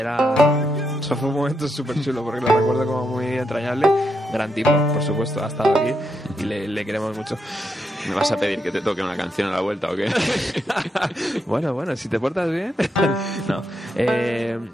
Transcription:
0.19 C4
0.36 D3 D4
2.46 A2 A4
3.84 G4
4.65 D3 D4
5.65 G4
5.75 D#4
8.21 D4
12.96 G3
14.08 A3

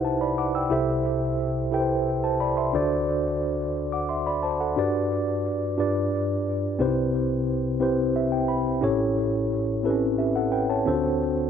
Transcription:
Already playing: C2 C3 D#4 E4 G4 B4 C5 E5 F#5
0.05 C5 A5
0.21 D5 B5
0.38 F#5 D6
0.55 G5 E6
0.70 C2 C3 E4 G4 A4 C5 E5
1.71 E4 G4 A4 B4 G5
1.80 C5
2.24 C5 A5
2.40 D5 B5
2.57 E5 C6
2.73 D2 D3 D4 F4 A4 C5 D5
2.80 F#4
3.92 F#5 D6
4.09 E5 C6
4.26 D5 B5
4.43 C5 A5
4.60 A4 F#5
4.76 G2 D4 F#4 G4 B4 D5
5.78 G2 D4 F4 G4 B4 D5
6.79 C2 C3 C4 D#4 G4 B4 C5
6.86 E4
7.80 C4 E4 G4 B4 C5
8.16 E5
8.32 G5
8.48 B5
8.81 A1 A2 C#4 E4 G4 A4 C#5
9.83 C4 E4 G4 A4 B4
9.90 C#4
10.18 G4 E5
10.36 A4 F#5
10.52 B4 G5
10.70 C#5 A5
10.85 D2 D3 C4 D4 F4 A4 C5
10.93 F#4

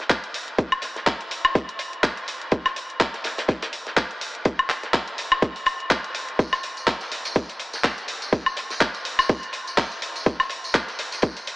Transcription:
0.00 snare
0.10 kick, snare, clap, closed hi-hat
0.24 closed hi-hat
0.34 closed hi-hat, open hi-hat
0.48 closed hi-hat
0.58 kick, closed hi-hat
0.72 closed hi-hat, high woodblock
0.82 snare, closed hi-hat, open hi-hat
0.96 snare, closed hi-hat
1.06 kick, snare, clap, closed hi-hat
1.21 closed hi-hat
1.31 closed hi-hat, open hi-hat
1.45 snare, closed hi-hat, high woodblock
1.55 kick, closed hi-hat
1.69 closed hi-hat
1.79 closed hi-hat, open hi-hat
1.93 closed hi-hat
2.03 kick, snare, clap, closed hi-hat
2.17 closed hi-hat
2.28 closed hi-hat, open hi-hat
2.42 closed hi-hat
2.52 kick, closed hi-hat
2.66 snare, closed hi-hat, high woodblock
2.76 closed hi-hat, open hi-hat
2.90 closed hi-hat
3.00 kick, snare, clap, closed hi-hat
3.14 snare, closed hi-hat
3.24 snare, closed hi-hat, open hi-hat
3.38 snare, closed hi-hat
3.48 kick, snare, closed hi-hat
3.62 snare, closed hi-hat
3.73 closed hi-hat, open hi-hat
3.87 snare, closed hi-hat
3.97 kick, snare, clap, closed hi-hat
4.11 closed hi-hat
4.21 closed hi-hat, open hi-hat
4.35 closed hi-hat
4.45 kick, closed hi-hat
4.59 closed hi-hat, high woodblock
4.70 snare, clap, closed hi-hat, open hi-hat
4.83 snare, closed hi-hat
4.94 kick, snare, clap, closed hi-hat
5.08 closed hi-hat
5.18 closed hi-hat, open hi-hat
5.32 snare, high woodblock
5.42 kick, closed hi-hat
5.56 open hi-hat
5.66 closed hi-hat, open hi-hat, high woodblock
5.80 closed hi-hat
5.90 kick, snare, clap, closed hi-hat
6.04 closed hi-hat
6.15 closed hi-hat, open hi-hat
6.29 closed hi-hat
6.39 kick, closed hi-hat, tambourine
6.53 snare, closed hi-hat, tambourine, high woodblock
6.63 closed hi-hat, open hi-hat
6.77 closed hi-hat, tambourine
6.87 kick, snare, clap, closed hi-hat, tambourine
7.01 snare, closed hi-hat, tambourine
7.12 snare, closed hi-hat, open hi-hat
7.25 closed hi-hat, tambourine
7.35 kick, closed hi-hat, tambourine
7.49 closed hi-hat, tambourine
7.60 closed hi-hat, open hi-hat
7.73 snare, closed hi-hat, tambourine
7.84 kick, snare, clap, closed hi-hat
7.98 closed hi-hat, tambourine
8.08 closed hi-hat, open hi-hat
8.22 closed hi-hat, tambourine
8.33 kick, closed hi-hat, tambourine
8.46 closed hi-hat, tambourine, high woodblock
8.57 snare, closed hi-hat, open hi-hat
8.70 snare, closed hi-hat, tambourine
8.81 kick, snare, clap, closed hi-hat
8.94 closed hi-hat, tambourine
9.05 closed hi-hat, open hi-hat
9.19 snare, closed hi-hat, tambourine, high woodblock
9.29 kick, closed hi-hat, tambourine
9.43 closed hi-hat, tambourine
9.53 closed hi-hat, open hi-hat
9.67 closed hi-hat, tambourine
9.77 kick, snare, clap, closed hi-hat, tambourine
9.92 closed hi-hat, tambourine
10.02 closed hi-hat, open hi-hat
10.16 closed hi-hat, tambourine
10.26 kick, closed hi-hat, tambourine
10.40 snare, closed hi-hat, tambourine, high woodblock
10.50 closed hi-hat, open hi-hat
10.64 closed hi-hat, tambourine
10.74 kick, snare, clap, closed hi-hat
10.88 snare, closed hi-hat, tambourine
10.99 snare, closed hi-hat, open hi-hat
11.12 closed hi-hat, tambourine
11.22 kick, closed hi-hat, tambourine
11.36 closed hi-hat, tambourine
11.47 closed hi-hat, open hi-hat

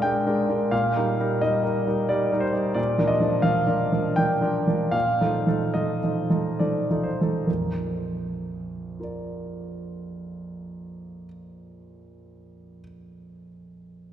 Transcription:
Already playing: A#2 G#3 D4 A#4 D5 D#5 F5
0.02 G#3 D4 A#4 G5
0.26 G#3 D4 A#4
0.49 G#3 D4 A#4
0.71 A#2 F5
0.96 G3 D#4 A#4
1.20 G3 D#4 A#4
1.41 G3 D#4 A#4 D#5
1.63 G3 D#4 A#4
1.87 G3 D#4 A#4
2.09 G3 D#4 A#4 D5
2.32 G3 D#4 A#4
2.40 C5
2.52 G3 D#4 A#4
2.74 A#2 D5
2.98 F3 D4 A#4
3.07 D#5
3.20 F3 D4 A#4
3.42 F3 D4 A#4 F5
3.67 F3 D4 A#4
3.92 F3 D4 A#4
4.16 F3 D4 A#4 G5
4.41 F3 D4 A#4
4.67 F3 D4 A#4
4.91 A#2 F5
5.21 F3 D#4 A4
5.47 F3 D#4 A4
5.74 F3 D#4 A4 D#5
6.04 F3 D#4 A4
6.30 F3 D#4 A4
6.59 F3 D#4 A4 D5
6.91 F3 D#4 A4
7.04 C5
7.21 F3 D#4 A4
7.46 A#1 F2 A#4
9.00 F4 A#4 D5

